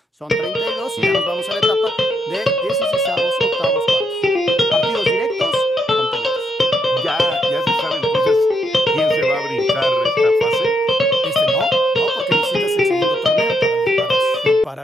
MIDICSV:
0, 0, Header, 1, 2, 480
1, 0, Start_track
1, 0, Tempo, 475436
1, 316, Time_signature, 9, 3, 24, 8
1, 14779, End_track
2, 0, Start_track
2, 0, Title_t, "Clean electric guitar"
2, 0, Program_c, 0, 27
2, 315, Note_on_c, 0, 70, 80
2, 435, Note_off_c, 0, 70, 0
2, 439, Note_on_c, 0, 75, 64
2, 554, Note_off_c, 0, 75, 0
2, 558, Note_on_c, 0, 70, 66
2, 679, Note_off_c, 0, 70, 0
2, 679, Note_on_c, 0, 72, 58
2, 803, Note_off_c, 0, 72, 0
2, 803, Note_on_c, 0, 70, 69
2, 1038, Note_off_c, 0, 70, 0
2, 1041, Note_on_c, 0, 67, 61
2, 1157, Note_off_c, 0, 67, 0
2, 1158, Note_on_c, 0, 74, 63
2, 1278, Note_off_c, 0, 74, 0
2, 1278, Note_on_c, 0, 72, 69
2, 1526, Note_off_c, 0, 72, 0
2, 1526, Note_on_c, 0, 74, 68
2, 1639, Note_off_c, 0, 74, 0
2, 1643, Note_on_c, 0, 69, 68
2, 1884, Note_off_c, 0, 69, 0
2, 1884, Note_on_c, 0, 70, 61
2, 1998, Note_off_c, 0, 70, 0
2, 2007, Note_on_c, 0, 72, 67
2, 2127, Note_off_c, 0, 72, 0
2, 2127, Note_on_c, 0, 70, 60
2, 2367, Note_off_c, 0, 70, 0
2, 2367, Note_on_c, 0, 72, 58
2, 2479, Note_off_c, 0, 72, 0
2, 2489, Note_on_c, 0, 73, 86
2, 2604, Note_off_c, 0, 73, 0
2, 2604, Note_on_c, 0, 72, 64
2, 2717, Note_off_c, 0, 72, 0
2, 2722, Note_on_c, 0, 73, 67
2, 2843, Note_off_c, 0, 73, 0
2, 2843, Note_on_c, 0, 75, 59
2, 2956, Note_off_c, 0, 75, 0
2, 2962, Note_on_c, 0, 73, 69
2, 3083, Note_off_c, 0, 73, 0
2, 3083, Note_on_c, 0, 77, 65
2, 3196, Note_off_c, 0, 77, 0
2, 3204, Note_on_c, 0, 72, 66
2, 3436, Note_off_c, 0, 72, 0
2, 3440, Note_on_c, 0, 70, 71
2, 3558, Note_off_c, 0, 70, 0
2, 3558, Note_on_c, 0, 72, 64
2, 3671, Note_off_c, 0, 72, 0
2, 3675, Note_on_c, 0, 73, 68
2, 3796, Note_off_c, 0, 73, 0
2, 3796, Note_on_c, 0, 70, 68
2, 3912, Note_off_c, 0, 70, 0
2, 3920, Note_on_c, 0, 72, 72
2, 4043, Note_off_c, 0, 72, 0
2, 4043, Note_on_c, 0, 68, 60
2, 4275, Note_off_c, 0, 68, 0
2, 4276, Note_on_c, 0, 67, 63
2, 4395, Note_off_c, 0, 67, 0
2, 4395, Note_on_c, 0, 65, 71
2, 4511, Note_off_c, 0, 65, 0
2, 4520, Note_on_c, 0, 72, 59
2, 4631, Note_off_c, 0, 72, 0
2, 4635, Note_on_c, 0, 70, 84
2, 4751, Note_off_c, 0, 70, 0
2, 4760, Note_on_c, 0, 75, 62
2, 4874, Note_off_c, 0, 75, 0
2, 4878, Note_on_c, 0, 70, 76
2, 4998, Note_off_c, 0, 70, 0
2, 4998, Note_on_c, 0, 72, 61
2, 5112, Note_off_c, 0, 72, 0
2, 5112, Note_on_c, 0, 70, 71
2, 5353, Note_off_c, 0, 70, 0
2, 5353, Note_on_c, 0, 67, 65
2, 5464, Note_on_c, 0, 74, 62
2, 5470, Note_off_c, 0, 67, 0
2, 5585, Note_off_c, 0, 74, 0
2, 5589, Note_on_c, 0, 72, 71
2, 5827, Note_off_c, 0, 72, 0
2, 5827, Note_on_c, 0, 74, 67
2, 5942, Note_off_c, 0, 74, 0
2, 5946, Note_on_c, 0, 69, 67
2, 6189, Note_off_c, 0, 69, 0
2, 6189, Note_on_c, 0, 70, 63
2, 6308, Note_off_c, 0, 70, 0
2, 6308, Note_on_c, 0, 72, 66
2, 6424, Note_off_c, 0, 72, 0
2, 6424, Note_on_c, 0, 70, 60
2, 6662, Note_off_c, 0, 70, 0
2, 6666, Note_on_c, 0, 72, 57
2, 6786, Note_off_c, 0, 72, 0
2, 6790, Note_on_c, 0, 74, 78
2, 6903, Note_off_c, 0, 74, 0
2, 6907, Note_on_c, 0, 72, 66
2, 7035, Note_off_c, 0, 72, 0
2, 7035, Note_on_c, 0, 74, 67
2, 7151, Note_off_c, 0, 74, 0
2, 7151, Note_on_c, 0, 75, 58
2, 7264, Note_off_c, 0, 75, 0
2, 7268, Note_on_c, 0, 72, 72
2, 7383, Note_off_c, 0, 72, 0
2, 7387, Note_on_c, 0, 77, 57
2, 7498, Note_off_c, 0, 77, 0
2, 7502, Note_on_c, 0, 72, 63
2, 7740, Note_off_c, 0, 72, 0
2, 7744, Note_on_c, 0, 70, 71
2, 7866, Note_off_c, 0, 70, 0
2, 7866, Note_on_c, 0, 72, 60
2, 7988, Note_off_c, 0, 72, 0
2, 7988, Note_on_c, 0, 74, 65
2, 8107, Note_off_c, 0, 74, 0
2, 8111, Note_on_c, 0, 70, 59
2, 8224, Note_off_c, 0, 70, 0
2, 8228, Note_on_c, 0, 72, 69
2, 8345, Note_on_c, 0, 69, 59
2, 8348, Note_off_c, 0, 72, 0
2, 8587, Note_off_c, 0, 69, 0
2, 8587, Note_on_c, 0, 67, 65
2, 8713, Note_off_c, 0, 67, 0
2, 8713, Note_on_c, 0, 65, 69
2, 8830, Note_off_c, 0, 65, 0
2, 8831, Note_on_c, 0, 72, 59
2, 8949, Note_off_c, 0, 72, 0
2, 8953, Note_on_c, 0, 70, 82
2, 9064, Note_off_c, 0, 70, 0
2, 9068, Note_on_c, 0, 75, 63
2, 9188, Note_off_c, 0, 75, 0
2, 9192, Note_on_c, 0, 70, 67
2, 9310, Note_off_c, 0, 70, 0
2, 9315, Note_on_c, 0, 72, 63
2, 9433, Note_off_c, 0, 72, 0
2, 9433, Note_on_c, 0, 70, 71
2, 9677, Note_off_c, 0, 70, 0
2, 9677, Note_on_c, 0, 67, 66
2, 9787, Note_on_c, 0, 74, 62
2, 9793, Note_off_c, 0, 67, 0
2, 9908, Note_off_c, 0, 74, 0
2, 9916, Note_on_c, 0, 72, 75
2, 10145, Note_off_c, 0, 72, 0
2, 10149, Note_on_c, 0, 74, 70
2, 10268, Note_on_c, 0, 69, 60
2, 10269, Note_off_c, 0, 74, 0
2, 10507, Note_off_c, 0, 69, 0
2, 10511, Note_on_c, 0, 70, 65
2, 10630, Note_off_c, 0, 70, 0
2, 10632, Note_on_c, 0, 72, 66
2, 10749, Note_on_c, 0, 70, 60
2, 10751, Note_off_c, 0, 72, 0
2, 10989, Note_off_c, 0, 70, 0
2, 10991, Note_on_c, 0, 72, 62
2, 11103, Note_off_c, 0, 72, 0
2, 11107, Note_on_c, 0, 73, 81
2, 11226, Note_off_c, 0, 73, 0
2, 11230, Note_on_c, 0, 72, 65
2, 11346, Note_off_c, 0, 72, 0
2, 11346, Note_on_c, 0, 73, 66
2, 11465, Note_off_c, 0, 73, 0
2, 11469, Note_on_c, 0, 75, 59
2, 11587, Note_off_c, 0, 75, 0
2, 11591, Note_on_c, 0, 73, 74
2, 11711, Note_off_c, 0, 73, 0
2, 11718, Note_on_c, 0, 77, 60
2, 11828, Note_off_c, 0, 77, 0
2, 11832, Note_on_c, 0, 72, 64
2, 12069, Note_off_c, 0, 72, 0
2, 12073, Note_on_c, 0, 70, 68
2, 12195, Note_off_c, 0, 70, 0
2, 12195, Note_on_c, 0, 72, 68
2, 12315, Note_off_c, 0, 72, 0
2, 12315, Note_on_c, 0, 73, 67
2, 12433, Note_off_c, 0, 73, 0
2, 12437, Note_on_c, 0, 70, 65
2, 12553, Note_off_c, 0, 70, 0
2, 12553, Note_on_c, 0, 72, 70
2, 12672, Note_off_c, 0, 72, 0
2, 12672, Note_on_c, 0, 68, 65
2, 12910, Note_off_c, 0, 68, 0
2, 12914, Note_on_c, 0, 67, 61
2, 13030, Note_off_c, 0, 67, 0
2, 13030, Note_on_c, 0, 65, 75
2, 13146, Note_on_c, 0, 72, 59
2, 13151, Note_off_c, 0, 65, 0
2, 13268, Note_off_c, 0, 72, 0
2, 13268, Note_on_c, 0, 70, 82
2, 13381, Note_off_c, 0, 70, 0
2, 13385, Note_on_c, 0, 75, 64
2, 13509, Note_off_c, 0, 75, 0
2, 13510, Note_on_c, 0, 70, 73
2, 13628, Note_on_c, 0, 72, 60
2, 13631, Note_off_c, 0, 70, 0
2, 13750, Note_off_c, 0, 72, 0
2, 13754, Note_on_c, 0, 70, 69
2, 13993, Note_off_c, 0, 70, 0
2, 14000, Note_on_c, 0, 67, 64
2, 14116, Note_on_c, 0, 74, 62
2, 14117, Note_off_c, 0, 67, 0
2, 14233, Note_off_c, 0, 74, 0
2, 14237, Note_on_c, 0, 72, 76
2, 14480, Note_off_c, 0, 72, 0
2, 14480, Note_on_c, 0, 74, 70
2, 14597, Note_off_c, 0, 74, 0
2, 14602, Note_on_c, 0, 69, 64
2, 14779, Note_off_c, 0, 69, 0
2, 14779, End_track
0, 0, End_of_file